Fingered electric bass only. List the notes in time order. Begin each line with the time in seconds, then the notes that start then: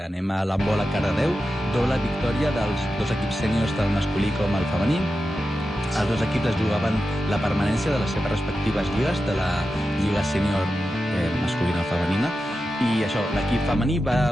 0.58 G1
0.98 D2
1.39 B1
1.79 G1
2.21 G1
2.60 B1
2.98 B1
3.39 D2
3.79 G1
4.19 B1
4.60 D2
4.99 E2
5.37 D2
5.76 B1
6.16 D2
6.56 F2
6.95 G1
7.36 D2
7.77 B1
8.16 G1
8.56 G1
8.95 B1
9.35 B1
9.74 D2
10.16 D2
10.55 F#2
10.93 A2
11.34 B2
13.33 G1
13.73 G1
14.13 G1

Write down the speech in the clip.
anem a l'handbol a Cardedeu, doble victòria dels dos equips sèniors del masculí com el femení, els dos equips es jugaven la permanència de les seves respectives lligues, de la lliga sènior eh, masculina o femenina, i això, l'equip femení va